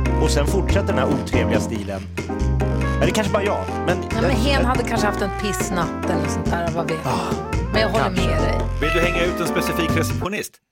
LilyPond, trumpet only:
\new Staff \with { instrumentName = "Trumpet" } { \time 4/4 \key f \phrygian \tempo 4 = 140 bes'4 r8 a'4. r4 | \key ees \mixolydian r2 r8 des''8 b'8 bes'8 | a'8 g'8 f'8 e'8 ees'8 des'8 f'8 ges'8 | g'8 ges'8 f'8 e'8 d'8 bes8 r4 |
des''16 c''16 bes'16 a'16 g'16 a'16 bes'16 c''16 des''8 r8 ees''4 | c''8 e''4 ees''8 d''4. r8 | }